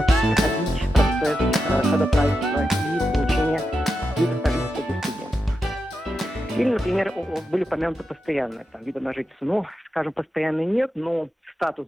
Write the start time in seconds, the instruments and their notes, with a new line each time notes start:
0.08 horn section F#3 E4 A4, clean electric guitar E4 F#4 C#5, analog synth lead A5, kick, closed hi-hat, tambourine
0.23 analog synth bass A2, muted clean electric guitar stroke, closed hi-hat
0.37 analog synth bass A1, horn section F#3 E4 A4, grand piano C#4 E4 F#4 A4, muted clean electric guitar stroke, snare, clap, tambourine
0.52 muted clean electric guitar stroke, closed hi-hat
0.66 analog synth bass F1, open hi-hat, tambourine
0.81 analog synth bass F#1, muted clean electric guitar stroke, closed hi-hat
0.95 analog synth bass G1, clean electric guitar B3 F#4 A4, horn section B3 A4 D5, analog synth lead G5, kick, closed hi-hat, tambourine
1.10 muted clean electric guitar stroke, closed hi-hat
1.25 horn section F#3 D4 B4, analog synth lead E5, muted clean electric guitar stroke, closed hi-hat, tambourine
1.39 analog synth bass B1, grand piano B3 D4 F#4 A4, clean electric guitar B3 F#4 B4, closed hi-hat
1.53 horn section F#3 D4 A4, muted clean electric guitar stroke, snare, clap, tambourine
1.69 analog synth bass G1, grand piano B3 D4 F#4 B4, muted clean electric guitar stroke, closed hi-hat
1.83 analog synth bass G2, clean electric guitar B3 F#4 A4, analog synth lead D5, closed hi-hat, tambourine
1.98 muted clean electric guitar stroke, closed hi-hat
2.12 analog synth bass G2, horn section F#3 D4 A4, grand piano B3 D4 F#4 A4, analog synth lead E5, kick, closed hi-hat, tambourine
2.27 muted clean electric guitar stroke, closed hi-hat
2.41 clean electric guitar B3 F#4 A4, analog synth lead G5, closed hi-hat, tambourine
2.56 analog synth bass D2, muted clean electric guitar stroke, closed hi-hat
2.71 analog synth bass G2, muted clean electric guitar stroke, snare, clap, tambourine
2.85 grand piano F#4 A4, muted clean electric guitar stroke, closed hi-hat
2.99 analog synth bass G1, grand piano B3 D4 F#4 B4, analog synth lead F#5, closed hi-hat, tambourine
3.14 analog synth bass A#1, muted clean electric guitar stroke, kick, closed hi-hat
3.29 analog synth bass B1, horn section A3 F#4 D5, clean electric guitar E4 A4 D5, analog synth lead F#5, kick, closed hi-hat, tambourine
3.44 muted clean electric guitar stroke, closed hi-hat
3.55 horn section F#3 E4 B4, grand piano C#4 D4 E4 A4, analog synth lead E5 F#5, muted clean electric guitar stroke, closed hi-hat, tambourine
3.73 analog synth bass D2, clean electric guitar E4 A4 E5, analog synth lead F#5, closed hi-hat
3.87 horn section F#3 E4 A4, muted clean electric guitar stroke, snare, clap, tambourine
4.02 analog synth bass B1, muted clean electric guitar stroke, closed hi-hat
4.10 analog synth lead C#5
4.16 analog synth bass B2, grand piano B3 D4 E4 A4, clean electric guitar E4 A4 D5, analog synth lead D5, closed hi-hat, tambourine
4.31 muted clean electric guitar stroke, closed hi-hat
4.45 analog synth bass B2, horn section F#3 E4 A4, kick, closed hi-hat, tambourine
4.60 muted clean electric guitar stroke, closed hi-hat
4.75 clean electric guitar E4 A4 D5, analog synth lead A5, closed hi-hat, tambourine
4.89 analog synth bass F#2, muted clean electric guitar stroke, closed hi-hat
5.04 muted clean electric guitar stroke, snare, clap, tambourine
5.19 muted clean electric guitar stroke, closed hi-hat
5.32 analog synth bass G#1, kick, closed hi-hat, tambourine
5.47 muted clean electric guitar stroke, kick, closed hi-hat
5.62 analog synth bass A1, horn section B3 G4 D5, clean electric guitar G4 B4 D5, analog synth lead G5, kick, closed hi-hat, tambourine
5.77 muted clean electric guitar stroke, closed hi-hat
5.90 horn section G3 E4 B4, analog synth lead E5, muted clean electric guitar stroke, closed hi-hat, tambourine
6.05 analog synth bass B1, grand piano B3 D4 E4 G4, clean electric guitar G4 B4 E5, closed hi-hat
6.19 horn section E3 D4 A4, muted clean electric guitar stroke, snare, clap, tambourine
6.35 analog synth bass A1, grand piano B3 D4 E4 A4, muted clean electric guitar stroke, closed hi-hat
6.49 analog synth bass A2, clean electric guitar G4 B4 D5, analog synth lead D5, closed hi-hat, tambourine
6.64 muted clean electric guitar stroke, closed hi-hat
6.78 analog synth bass A2, horn section E3 D4 A4, grand piano B3 D4 E4 A4, analog synth lead E5, kick, closed hi-hat, tambourine
6.93 muted clean electric guitar stroke, closed hi-hat
7.07 clean electric guitar G4 B4 D5, analog synth lead G5, closed hi-hat
7.22 analog synth bass E2, muted clean electric guitar stroke, closed hi-hat
7.37 analog synth bass A2, muted clean electric guitar stroke, snare, clap, tambourine
7.51 grand piano E4 G4, muted clean electric guitar stroke, closed hi-hat
7.65 analog synth bass A1, grand piano B3 D4 E4 G4, closed hi-hat, tambourine
7.80 analog synth bass C#2, muted clean electric guitar stroke, kick, closed hi-hat
7.94 analog synth bass D2, horn section A3 F#4 C#5, clean electric guitar E4 F#4 C#5, analog synth lead F#5, kick, closed hi-hat, tambourine
8.09 muted clean electric guitar stroke, closed hi-hat
8.23 grand piano A3 C#4 E4 F#4, horn section B3 G4 B4, muted clean electric guitar stroke, closed hi-hat, tambourine
8.38 analog synth bass E2, clean electric guitar E4 F#4 D5, closed hi-hat
8.52 horn section F#3 E4 A4, muted clean electric guitar stroke, snare, clap, tambourine
8.68 analog synth bass D2, muted clean electric guitar stroke, closed hi-hat
8.82 analog synth bass D3, grand piano A3 C#4 E4 F#4, clean electric guitar E4 F#4 C#5, analog synth lead F#5, closed hi-hat, tambourine
8.97 muted clean electric guitar stroke, closed hi-hat
9.11 analog synth bass D3, horn section F#3 E4 A4, kick, closed hi-hat, tambourine
9.26 muted clean electric guitar stroke, closed hi-hat
9.41 clean electric guitar E4 F#4 C#5, closed hi-hat, tambourine
9.55 analog synth bass B2, muted clean electric guitar stroke, closed hi-hat
9.69 snare, clap, tambourine
9.84 muted clean electric guitar stroke, closed hi-hat
9.98 analog synth bass C#2, clean electric guitar E4 F#4 C#5, kick, open hi-hat, tambourine
10.13 muted clean electric guitar stroke, kick, closed hi-hat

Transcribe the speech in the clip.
проходить процесс э, ходатайства и получения видов на жительство для студентов. Или, например, были упомянуты постоянные там, виды на жительство. Ну, скажем, постоянный нет, но статус